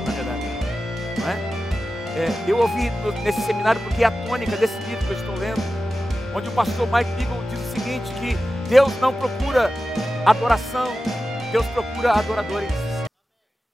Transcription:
0.06 0.55 C2 loud
0.06 0.38 F2 loud
0.06 0.38 D3 loud
0.06 0.61 F5 loud
0.06 snare loud
0.06 ride medium
0.41 0.59 F2 medium
0.41 0.59 D3 loud
0.41 snare soft
0.41 ride medium
0.61 1.10 A#1 medium
0.61 1.12 A#2 medium
0.61 1.12 F3 medium
0.61 1.48 E5 medium
0.61 kick loud
0.61 snare soft
0.61 ride medium
0.97 snare soft
0.97 ride soft
1.16 1.65 F2 medium
1.16 1.48 A#2 medium
1.16 1.48 G3 medium
1.16 snare loud
1.16 ride medium
1.51 1.69 A#2 medium
1.51 1.69 G3 medium
1.51 1.70 D5 medium
1.51 snare soft
1.51 ride medium
1.71 2.20 G2 medium
1.71 2.22 A#2 medium
1.71 2.22 F3 medium
1.71 2.07 E5 medium
1.71 kick loud
1.71 snare soft
1.71 ride medium
2.07 2.58 F5 medium
2.07 snare soft
2.07 ride medium
2.26 2.75 F2 medium
2.26 2.58 A#2 medium
2.26 2.58 G3 medium
2.26 snare loud
2.26 ride medium
2.60 2.79 A#2 medium
2.60 2.79 G3 medium
2.60 2.80 G#5 loud
2.60 snare soft
2.60 ride medium
2.81 3.30 A#1 medium
2.81 3.32 A#2 medium
2.81 3.32 F3 medium
2.81 3.16 F5 medium
2.81 kick loud
2.81 snare soft
2.81 ride medium
3.16 3.73 G#5 loud
3.16 snare soft
3.16 ride medium
3.35 3.84 A#1 medium
3.35 3.67 A#2 medium
3.35 3.68 G3 loud
3.35 snare loud
3.35 ride medium
3.71 3.89 A#2 medium
3.71 3.89 G3 medium
3.71 3.90 E5 medium
3.71 snare soft
3.71 ride medium
3.90 4.40 F2 medium
3.90 4.42 A#2 medium
3.90 4.42 F3 medium
3.90 4.24 F5 medium
3.90 kick loud
3.90 snare soft
3.90 ride medium
4.26 4.48 E5 medium
4.26 snare soft
4.26 ride medium
4.45 4.94 G2 medium
4.45 4.77 A#2 medium
4.45 4.77 G3 loud
4.45 5.53 D5 medium
4.45 snare loud
4.45 ride medium
4.80 4.99 A#2 medium
4.80 4.99 G3 medium
4.80 snare soft
4.80 ride medium
5.00 5.50 A#1 medium
5.00 5.51 A#2 medium
5.00 5.52 F3 medium
5.00 kick loud
5.00 snare soft
5.00 ride medium
5.36 snare soft
5.36 ride medium
5.55 6.04 F2 medium
5.55 5.87 A#2 medium
5.55 5.87 G3 medium
5.55 snare loud
5.55 ride medium
5.90 6.08 A#2 medium
5.90 6.09 G3 medium
5.90 snare soft
5.90 ride medium
6.10 6.59 G2 medium
6.10 6.61 A#2 medium
6.10 6.62 F3 medium
6.10 kick loud
6.10 snare soft
6.10 ride medium
6.46 snare soft
6.46 ride medium
6.65 7.14 F2 medium
6.65 6.97 A#2 medium
6.65 6.97 G3 medium
6.65 snare medium
6.65 ride medium
7.00 7.18 A#2 medium
7.00 7.19 G3 medium
7.00 snare soft
7.00 ride medium
7.20 7.69 A#1 medium
7.20 7.71 A#2 medium
7.20 7.72 F3 medium
7.20 kick loud
7.20 snare soft
7.20 ride medium
7.56 snare soft
7.56 ride medium
7.74 8.24 A#1 medium
7.74 8.07 A#2 medium
7.74 8.07 G3 medium
7.74 snare loud
7.74 ride medium
8.10 8.28 A#2 medium
8.10 8.29 G3 medium
8.10 snare soft
8.10 ride medium
8.30 8.79 F2 medium
8.30 8.81 A#2 medium
8.30 8.82 F3 medium
8.30 kick medium
8.30 snare soft
8.30 ride medium
8.65 snare soft
8.65 ride medium
8.85 9.34 G2 medium
8.85 9.17 A#2 medium
8.85 9.17 G3 medium
8.85 snare medium
8.85 ride medium
9.20 9.38 A#2 medium
9.20 9.39 G3 medium
9.20 snare soft
9.20 ride medium
9.40 9.89 D#2 medium
9.40 9.91 D#3 medium
9.40 9.91 A#3 medium
9.40 10.34 D#5 medium
9.40 kick loud
9.40 snare soft
9.40 ride medium
9.75 snare soft
9.75 ride medium
9.95 10.44 A#2 medium
9.95 10.27 D#3 medium
9.95 10.27 C4 medium
9.95 snare loud
9.95 ride medium
10.30 10.48 D#3 medium
10.30 10.48 C4 medium
10.30 10.49 C#5 medium
10.30 snare soft
10.30 ride medium
10.49 10.99 C3 medium
10.49 11.01 D#3 medium
10.49 11.01 A#3 medium
10.49 10.83 D#5 medium
10.49 kick loud
10.49 snare soft
10.49 ride medium
10.85 11.41 F5 medium
10.85 snare soft
10.85 ride medium
11.05 11.53 A#2 medium
11.05 11.37 D#3 medium
11.05 11.37 C4 medium
11.05 snare loud
11.05 ride medium
11.40 11.58 D#3 medium
11.40 11.58 C4 medium
11.40 11.59 G5 medium
11.40 snare soft
11.40 ride medium
11.59 12.08 D#2 medium
11.59 12.11 D#3 medium
11.59 12.11 A#3 loud
11.59 11.96 F5 loud
11.59 kick loud
11.59 snare soft
11.59 ride medium
11.95 12.14 G5 medium
11.95 snare soft
11.95 ride medium
12.14 12.63 D#2 medium
12.14 12.46 D#3 medium
12.14 12.46 C4 medium
12.14 12.52 E5 medium
12.14 snare loud
12.14 ride medium
12.49 12.67 D#3 medium
12.49 12.68 C4 medium
12.49 12.71 D#5 medium
12.49 snare soft
12.49 ride medium
12.69 13.07 A#2 medium
12.69 13.07 D#3 medium
12.69 13.07 A#3 medium
12.69 13.03 C#5 medium
12.69 kick loud
12.69 snare soft
12.69 ride medium

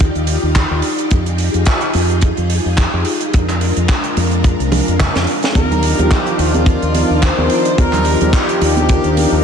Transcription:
0.00 3.30 D#4 medium
0.00 1.07 F4 medium
0.00 3.30 G4 medium
0.00 1.08 D5 medium
0.00 kick loud
0.00 closed hi-hat medium
0.15 0.36 D#2 medium
0.15 closed hi-hat soft
0.27 open hi-hat loud
0.43 0.63 D#2 medium
0.55 kick loud
0.55 clap loud
0.55 closed hi-hat medium
0.71 0.80 D#2 medium
0.82 open hi-hat medium
0.99 closed hi-hat medium
1.11 1.48 F2 medium
1.11 3.32 F4 medium
1.11 3.32 G#4 medium
1.11 kick loud
1.11 closed hi-hat medium
1.26 closed hi-hat medium
1.38 open hi-hat loud
1.54 1.64 F2 medium
1.54 closed hi-hat medium
1.65 kick loud
1.65 clap loud
1.65 closed hi-hat medium
1.81 closed hi-hat medium
1.93 2.32 F2 medium
1.93 open hi-hat medium
2.10 closed hi-hat medium
2.21 kick loud
2.21 closed hi-hat medium
2.37 2.58 F2 medium
2.37 closed hi-hat medium
2.50 open hi-hat loud
2.65 2.86 F2 medium
2.78 kick loud
2.78 clap loud
2.78 closed hi-hat medium
2.93 3.03 F2 medium
3.05 open hi-hat medium
3.21 closed hi-hat medium
3.33 3.71 F2 medium
3.33 5.53 G#3 medium
3.33 5.54 D4 medium
3.33 9.44 F4 medium
3.33 5.53 A#4 medium
3.33 kick loud
3.33 closed hi-hat medium
3.49 clap soft
3.49 closed hi-hat medium
3.61 open hi-hat medium
3.76 3.86 F2 medium
3.76 closed hi-hat medium
3.88 kick loud
3.88 clap loud
3.88 closed hi-hat medium
4.04 closed hi-hat soft
4.17 4.54 F2 medium
4.17 open hi-hat loud
4.31 closed hi-hat soft
4.44 kick loud
4.44 closed hi-hat medium
4.60 4.80 C2 medium
4.60 closed hi-hat medium
4.72 open hi-hat medium
4.72 high tom medium
4.88 5.08 F2 medium
4.88 closed hi-hat medium
5.00 kick loud
5.00 clap loud
5.00 closed hi-hat medium
5.00 mid tom medium
5.15 5.25 F2 medium
5.15 snare medium
5.15 closed hi-hat soft
5.27 open hi-hat medium
5.43 snare medium
5.43 closed hi-hat medium
5.55 5.93 D#2 medium
5.55 9.44 D#3 medium
5.55 6.36 F3 medium
5.55 6.36 D4 medium
5.55 6.36 D#4 medium
5.55 6.37 G4 loud
5.55 6.07 A#4 loud
5.55 9.44 D5 medium
5.55 kick loud
5.55 closed hi-hat medium
5.55 high conga medium
5.71 closed hi-hat medium
5.71 low conga medium
5.83 open hi-hat loud
5.99 6.08 D#2 medium
5.99 closed hi-hat medium
5.99 high conga medium
5.99 low conga medium
6.11 6.39 G4 medium
6.11 kick loud
6.11 clap loud
6.11 closed hi-hat medium
6.27 closed hi-hat medium
6.38 6.76 D#2 medium
6.38 7.74 F3 medium
6.38 7.75 D4 medium
6.38 7.75 D#4 medium
6.38 7.23 F4 medium
6.38 7.76 A#4 medium
6.38 open hi-hat loud
6.54 closed hi-hat medium
6.54 high conga medium
6.66 kick loud
6.66 closed hi-hat medium
6.82 7.02 D#2 medium
6.82 closed hi-hat medium
6.95 open hi-hat loud
6.95 high conga medium
7.10 7.30 D#2 medium
7.22 7.78 C5 medium
7.22 kick loud
7.22 clap loud
7.22 closed hi-hat medium
7.38 7.47 D#2 medium
7.38 high conga medium
7.50 open hi-hat medium
7.65 closed hi-hat medium
7.76 8.15 D#2 medium
7.76 8.57 F3 medium
7.76 8.58 D4 medium
7.76 8.58 D#4 medium
7.76 8.58 G4 loud
7.76 8.30 A#4 loud
7.76 kick loud
7.76 closed hi-hat medium
7.76 high conga medium
7.93 clap soft
7.93 closed hi-hat medium
7.93 low conga medium
8.05 open hi-hat loud
8.21 8.30 D#2 medium
8.21 closed hi-hat medium
8.21 high conga medium
8.21 low conga medium
8.33 8.61 G4 medium
8.33 kick loud
8.33 clap loud
8.33 closed hi-hat medium
8.49 closed hi-hat medium
8.60 8.98 D#2 medium
8.60 9.44 F3 medium
8.60 9.44 D4 medium
8.60 9.44 D#4 medium
8.60 9.41 G4 medium
8.60 9.44 A#4 medium
8.60 open hi-hat loud
8.77 closed hi-hat soft
8.77 high conga medium
8.89 kick loud
8.89 closed hi-hat medium
9.04 9.25 D#2 medium
9.04 closed hi-hat medium
9.17 open hi-hat loud
9.17 high conga medium
9.32 9.44 D#2 medium

